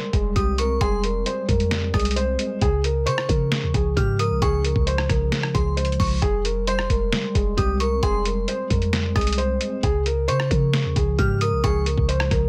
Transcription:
Already playing: G3 G#3 A#4 C6
0.13 F1 G#3 G#4, kick, closed hi-hat
0.35 C2 C4 G4 D#6, kick, closed hi-hat
0.58 G#3 A#4 C#6, closed hi-hat
0.81 F1 G3 G#4 C6, kick, closed hi-hat
1.04 A#4, closed hi-hat
1.26 G3 C5, closed hi-hat
1.49 F2 G#3 A#4, kick, closed hi-hat
1.60 closed hi-hat
1.71 G3, snare, closed hi-hat
1.94 C2 G#3 G#4 D#6, kick, cross-stick, closed hi-hat
2.00 closed hi-hat
2.05 closed hi-hat
2.11 closed hi-hat
2.16 C4 C5, closed hi-hat
2.39 G#3, closed hi-hat
2.61 C#2 C#3 G#4, kick, closed hi-hat
2.84 A#4, closed hi-hat
3.06 C#3 C5 C#6, closed hi-hat
3.18 cross-stick
3.29 C#3 F3 A#4, kick, closed hi-hat
3.52 C#3, snare, closed hi-hat
3.63 D#2
3.74 C#2 F3 G#4, kick, closed hi-hat
3.96 G#2 G#3 G4 F6, kick, closed hi-hat
4.19 F3 A#4 D#6, closed hi-hat
4.31 C2
4.42 C#2 C#3 G#4 C#6, kick, closed hi-hat
4.64 A#4, closed hi-hat
4.76 C#2, kick
4.87 C#3 C5, closed hi-hat
4.98 cross-stick
5.09 C2 F3 A#4, kick, cross-stick, closed hi-hat
5.32 C#3, snare, closed hi-hat
5.43 cross-stick
5.54 C#2 F3 G#4 C6, kick, closed hi-hat
5.77 G#3 C5, closed hi-hat
5.85 closed hi-hat
5.92 closed hi-hat
6.00 C2 F3 C#6, kick, open hi-hat
6.22 F1 G3 G#4, kick, closed hi-hat
6.45 A#4, closed hi-hat
6.67 G3 C5 C6, closed hi-hat
6.79 cross-stick
6.90 F1 G#3 A#4, kick, closed hi-hat
7.12 G3, snare, closed hi-hat
7.35 F1 G#3 G#4, kick, closed hi-hat
7.57 C2 C4 G4 D#6, kick, closed hi-hat
7.80 A#4 C#6, closed hi-hat
8.03 F1 G#4 C6, kick, closed hi-hat
8.25 A#4, closed hi-hat
8.48 G3 C5, closed hi-hat
8.70 F2 G#3 A#4, kick, closed hi-hat
8.82 closed hi-hat
8.93 G3, snare, closed hi-hat
9.15 C2 G#3 G#4 D#6, kick, cross-stick, closed hi-hat
9.21 closed hi-hat
9.27 closed hi-hat
9.33 closed hi-hat
9.38 C4 C5, closed hi-hat
9.61 G#3, closed hi-hat
9.83 C#2 C#3 G#4, kick, closed hi-hat
10.06 A#4, closed hi-hat
10.28 C#3 C5 C#6, closed hi-hat
10.40 cross-stick
10.50 C#3 F3 A#4, kick, closed hi-hat
10.73 C#3, snare, closed hi-hat
10.85 D#2
10.96 C#2 F3 G#4, kick, closed hi-hat
11.18 G#2 G#3 G4 F6, kick, closed hi-hat
11.41 F3 A#4 D#6, closed hi-hat
11.53 C2
11.64 C#2 C#3 G#4 C#6, kick, closed hi-hat
11.86 A#4, closed hi-hat
11.98 C#2, kick
12.08 C#3 C5, closed hi-hat
12.20 cross-stick
12.31 C2 F3 A#4, kick, cross-stick, closed hi-hat

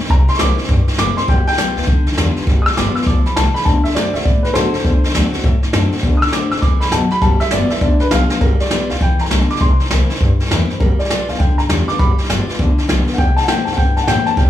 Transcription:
0.00 C4, muted upright bass stroke
0.05 snare
0.10 C2 C3 A#5, kick, snare
0.28 C6, snare
0.34 C#6, snare
0.39 C2 E3 A#3 C4 E4 D6, snare, hi-hat pedal
0.57 C4 E4, muted upright bass stroke, snare
0.64 snare
0.68 G2, kick, snare
0.88 muted upright bass stroke, snare
0.93 snare
0.98 F#1 E3 A#3 C4 E4 D6, snare, hi-hat pedal
1.16 C4 E4 C6, muted upright bass stroke, snare
1.28 G1 G3 G5, kick, snare
1.47 G5, snare
1.52 snare
1.57 B1 G3 B3 F4, snare, hi-hat pedal
1.76 D2 B3 F4, snare
1.82 snare
1.87 E2 D3, kick, snare
2.06 G2, snare
2.12 snare
2.17 E2 G3 B3 F4, snare, hi-hat pedal
2.36 muted upright bass stroke, snare
2.42 snare
2.47 G1 G3, kick, snare
2.62 D#6
2.66 E6, muted upright bass stroke, snare
2.72 G3, snare
2.77 G1 B3 F4 D6, snare, hi-hat pedal
2.95 B3 F4 E6, muted upright bass stroke, snare
3.02 snare
3.07 D2 F3 D6, kick, snare
3.25 B5, muted upright bass stroke, snare
3.36 C2 E3 A5, snare, hi-hat pedal
3.54 B5, muted upright bass stroke, snare
3.61 snare
3.65 D2 D3 A5, kick, snare
3.84 E5, muted upright bass stroke, snare
3.91 snare
3.95 F#2 D3 A3 C4 F#4 D5, snare, hi-hat pedal
4.14 A2 C4 F#4 E5, snare
4.21 D5, snare
4.25 A2 B2, kick, snare
4.43 D3 B4, snare
4.53 B2 D3 A3 C4 F#4 A4 C5, snare, hi-hat pedal
4.74 C4 F#4, muted upright bass stroke, snare
4.79 snare
4.85 D2 D3, kick, snare
5.04 muted upright bass stroke, snare
5.09 snare
5.14 D2 D3 A3 C4 F#4, snare, hi-hat pedal
5.33 C4 F#4, muted upright bass stroke, snare
5.39 snare
5.44 A2, kick, snare
5.63 muted upright bass stroke, snare
5.73 F#2 D3 A3 C4 F#4, snare, hi-hat pedal
5.92 C4 F#4, muted upright bass stroke, snare
5.97 snare
6.03 D2 D3, kick, snare
6.17 D#6
6.22 E6, muted upright bass stroke, snare
6.27 snare
6.32 F#2 D3 A3 C4 F#4 D6, snare, hi-hat pedal
6.51 A2 C4 F#4 E6, snare
6.57 snare
6.62 B2 E3 D6, kick, snare
6.80 D3 B5, snare
6.86 snare
6.92 B2 F#3 A5, snare, hi-hat pedal
7.10 B5, muted upright bass stroke, snare
7.21 G1 G3 A5, kick, snare
7.40 E5, snare
7.46 snare
7.51 G1 G3 B3 F4 D5, snare, hi-hat pedal
7.70 B3 F4 E5, muted upright bass stroke, snare
7.75 snare
7.81 D2 D3 D5, kick, snare
8.00 B4, muted upright bass stroke, snare
8.11 B1 G3 B3 F4 F5, snare, hi-hat pedal
8.30 B3 F4, snare
8.41 G1 G3 A#4, kick, snare
8.60 D5, snare
8.65 snare
8.70 B1 G3 B3 F4, snare, hi-hat pedal
8.89 D2 B3 F4 F5, snare
8.95 snare
9.01 E2 E3 G5, kick, snare
9.19 G2 A#5, snare
9.26 snare
9.31 B1 D3, snare, hi-hat pedal
9.50 D6, snare
9.56 snare
9.61 C2 C3 C6, kick, snare
9.80 muted upright bass stroke, snare
9.85 snare
9.91 C2 E3 A#3 C4 E4, snare, hi-hat pedal
10.09 C4 E4, muted upright bass stroke, snare
10.15 snare
10.20 G2, kick, snare
10.40 muted upright bass stroke, snare
10.45 snare
10.50 E2 E3 A#3 C4 E4, snare, hi-hat pedal
10.68 C4 E4, snare
10.80 G1 G3 A#4, kick, snare
10.99 D5, muted upright bass stroke, snare
11.05 snare
11.09 B1 G3 B3 F4, snare, hi-hat pedal
11.28 D2 B3 F4 F5, snare
11.35 G5, snare
11.39 E2 D3, kick, snare
11.58 G2 A#5, snare
11.69 E2 G3 B3 F4, snare, hi-hat pedal
11.88 B3 F4 D6, muted upright bass stroke, snare
11.99 G1 G3 B5 D6, kick, snare
12.18 muted upright bass stroke, snare
12.24 snare
12.29 G1 G3 B3 F4, snare, hi-hat pedal
12.47 B3 F4, muted upright bass stroke, snare
12.54 snare
12.59 D2 D3, kick, snare
12.78 muted upright bass stroke, snare
12.87 B1 G3 B3 F4, snare, hi-hat pedal
13.06 B3 F4, muted upright bass stroke, snare
13.13 F#5, snare
13.18 C2 C3 G5, kick, snare
13.36 A5, muted upright bass stroke, snare
13.42 F#5, snare
13.47 E2 E3 A#3 C4 E4 G5, snare, hi-hat pedal
13.65 G2 C4 E4 A5, snare
13.72 F#5, snare
13.77 G2 A2 G5, kick, snare
13.97 C3 A5, snare
14.03 F#5
14.07 A2 E3 A#3 C4 E4 G5, snare, hi-hat pedal
14.26 A5, muted upright bass stroke, snare
14.37 C2 C3 G5, kick, snare

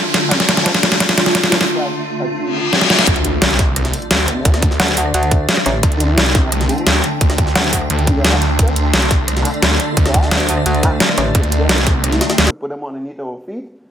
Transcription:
Already playing: D3 A3 D4 F4, riser
0.14 snare, closed hi-hat
0.31 kick, snare, closed hi-hat
0.40 snare, closed hi-hat
0.49 snare, closed hi-hat
0.57 snare
0.66 kick, snare, closed hi-hat
0.75 snare, closed hi-hat
0.83 snare, closed hi-hat
0.92 snare
1.00 kick, snare, closed hi-hat
1.09 snare, closed hi-hat
1.18 snare, closed hi-hat
1.26 snare
1.35 kick, snare, closed hi-hat
1.44 snare
1.52 snare, closed hi-hat
1.61 snare
2.38 reverse cymbal
2.73 snare
2.81 snare
2.90 snare
2.99 snare
3.07 D2 D3 A3 D4 D5, kick, closed hi-hat, impact
3.16 closed hi-hat
3.24 closed hi-hat
3.42 C2, snare, closed hi-hat
3.50 closed hi-hat
3.59 kick, snare, closed hi-hat
3.76 cross-stick, closed hi-hat
3.85 snare, closed hi-hat
3.93 closed hi-hat, open hi-hat
4.02 closed hi-hat
4.11 D2, snare, closed hi-hat
4.28 cross-stick, closed hi-hat
4.45 D2, kick, closed hi-hat
4.54 cross-stick, snare, closed hi-hat
4.62 kick, closed hi-hat
4.71 snare
4.80 D2, snare, closed hi-hat
4.88 closed hi-hat
4.97 closed hi-hat, open hi-hat
5.06 cross-stick
5.14 D2, closed hi-hat
5.23 closed hi-hat
5.31 kick, closed hi-hat
5.49 snare, closed hi-hat
5.57 cross-stick, snare
5.66 A1, closed hi-hat
5.83 D2 G5, kick, closed hi-hat
5.92 closed hi-hat
6.00 closed hi-hat
6.18 C2, snare, closed hi-hat
6.26 closed hi-hat
6.35 kick, snare, closed hi-hat
6.52 cross-stick, closed hi-hat
6.61 snare, closed hi-hat
6.69 closed hi-hat, open hi-hat
6.78 closed hi-hat
6.87 D2, snare, closed hi-hat
7.04 cross-stick, closed hi-hat
7.21 D2, kick, closed hi-hat
7.30 cross-stick, snare, closed hi-hat
7.38 kick, closed hi-hat
7.47 snare
7.55 D2, snare, closed hi-hat
7.64 closed hi-hat
7.73 kick, closed hi-hat, open hi-hat
7.81 cross-stick
7.90 D2, closed hi-hat
7.99 closed hi-hat
8.07 kick, closed hi-hat
8.25 snare, closed hi-hat
8.33 cross-stick, snare
8.42 D2, closed hi-hat
8.59 D2 D5, kick, closed hi-hat
8.68 closed hi-hat
8.76 closed hi-hat
8.93 C2, snare, closed hi-hat
9.02 closed hi-hat
9.11 kick, snare, closed hi-hat
9.28 cross-stick, closed hi-hat
9.37 snare, closed hi-hat
9.45 closed hi-hat, open hi-hat
9.54 closed hi-hat
9.62 D2, snare, closed hi-hat
9.80 cross-stick, closed hi-hat
9.97 D2, kick, closed hi-hat
10.06 cross-stick, snare, closed hi-hat
10.14 kick, closed hi-hat
10.23 snare
10.31 D2, snare, closed hi-hat
10.40 closed hi-hat
10.49 closed hi-hat, open hi-hat
10.57 cross-stick
10.66 D2, closed hi-hat
10.75 closed hi-hat
10.83 kick, closed hi-hat
11.00 snare, closed hi-hat
11.09 cross-stick, snare
11.18 A1, closed hi-hat
11.35 D2 G5, kick, closed hi-hat
11.43 closed hi-hat
11.52 closed hi-hat
11.69 C2, snare, closed hi-hat
11.78 closed hi-hat
11.87 kick, snare, closed hi-hat
12.04 cross-stick, closed hi-hat
12.12 snare, closed hi-hat
12.21 snare, closed hi-hat
12.30 snare, closed hi-hat
12.38 D2, snare, closed hi-hat
12.47 snare, closed hi-hat

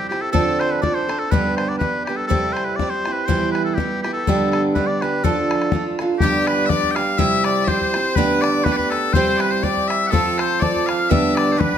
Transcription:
Already playing: G3 C4 E4
0.09 E4 G4, bodhran
0.13 C4
0.21 A4
0.32 D3 F3 C4 D4 A4, bodhran
0.60 C5, bodhran
0.71 B4
0.82 F3 C4 D4 A4 D5, bodhran
0.95 C5
1.09 C4 D4 A4, bodhran
1.19 A4
1.31 G2 D3 G3 B3 D4 G4 B4, bodhran
1.56 C5, bodhran
1.69 D5
1.78 G3 B3 D4 G4 B4, bodhran
2.05 D4 G4, bodhran
2.09 G3 B3
2.16 A4
2.27 C3 G3 C4 E4 G4 A4, bodhran
2.53 C5, bodhran
2.65 B4
2.76 G3 D5, bodhran
2.80 C4 E4 G4
2.90 C5
3.05 C4 E4 G4, bodhran
3.13 B4
3.26 E3 G3 B3 E4 G4 C5, bodhran
3.52 B4, bodhran
3.64 A4
3.74 G3 B3 G4, bodhran
3.79 E4 G4
4.02 B3 E4 G4, bodhran
4.13 A4
4.27 G2 D3 G3 B3 D4 G4, bodhran
4.51 A4, bodhran
4.75 G3 B3 D4 G4 B4, bodhran
4.87 D5
5.01 G3 B3 D4 G4 B4, bodhran
5.24 D3 F3 D4 F4 A4, bodhran
5.51 bodhran
5.62 bodhran
5.72 F3 D4 F4 A4, bodhran
5.99 D4 F4 A4, bodhran
6.19 G2 D3 G3 B3 G4, bodhran
6.23 D4 G4
6.47 B4, bodhran
6.66 G3 D5 E5
6.70 B3 D4 G4, bodhran
6.83 bodhran
6.91 G5
6.95 G3 B3 D4 G4 F5, bodhran
7.18 C3 G3 C4 E4 G4 E5, bodhran
7.44 D5, bodhran
7.65 G3 C4 E4 C5 E5, bodhran
7.69 G4
7.81 bodhran
7.93 C4 E4 G4, bodhran
8.15 G2 D3 A3 B3 D4 G4 B4, bodhran
8.41 D5, bodhran
8.64 A3 B3 D4 G4 B4, bodhran
8.72 D5
8.77 B4, bodhran
8.90 A4, bodhran
9.13 C3 G3 C4 E4 G4 C5, bodhran
9.37 B4 D5, bodhran
9.50 C5
9.63 G3 C4 E4 G4 D5, bodhran
9.77 bodhran
9.88 E5, bodhran
10.07 A4 F#5
10.12 F3 C4 F4 A4, bodhran
10.38 C5, bodhran
10.60 F3 C4 F4 A4 D5, bodhran
10.76 bodhran
10.86 F5, bodhran
11.09 G2 D3 G3 B3 D4 G4 E5, bodhran
11.35 D5, bodhran
11.52 C5
11.56 G3 B3 D4 G4 B4
11.61 bodhran
11.74 bodhran

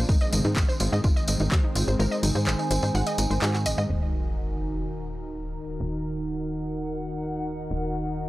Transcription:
Already playing: F5
0.09 G#1 D#3 G#3 C4 D#4, kick, tambourine
0.21 D#5, tambourine
0.33 G#1 D#5, closed hi-hat, mid tom, tambourine
0.44 G#2 D#4, tambourine
0.56 G#1 F#4, kick, clap, tambourine
0.69 C5, tambourine
0.80 G#1 F4, closed hi-hat, tambourine
0.85 C5
0.92 G#2 D#5, tambourine
1.04 G#1 F4, kick, tambourine
1.16 D#5, tambourine
1.28 G#1 D#5, closed hi-hat, tambourine
1.40 G#1 D#4, tambourine
1.52 D#2 F#4, kick, clap, tambourine
1.64 D#4
1.72 G#1 F4 G#5, closed hi-hat
1.77 tambourine
1.88 G#1 C5, tambourine
1.99 G#1 A#4, tambourine
2.11 D#5, tambourine
2.23 G#1 D#4, closed hi-hat, mid tom, tambourine
2.35 G#2 C5, tambourine
2.46 G#1 C5, clap, tambourine
2.59 D#4, tambourine
2.71 G#1 C5, closed hi-hat, tambourine
2.82 G#2 C5, tambourine
2.95 G#1 F#5, tambourine
3.06 D#5, closed hi-hat, tambourine
3.18 G#1 D#4, closed hi-hat, tambourine
3.30 G#1 C5, tambourine
3.42 G#2 F#4, clap, tambourine
3.54 F#4, clap, tambourine
3.66 G#1 D#5, closed hi-hat, tambourine
3.78 G#2 D#5, tambourine
3.90 D#1 D#3 D#4 F#4 A#4, sub drop
4.41 A#4
5.50 F#5
5.80 D#1
7.71 D#1

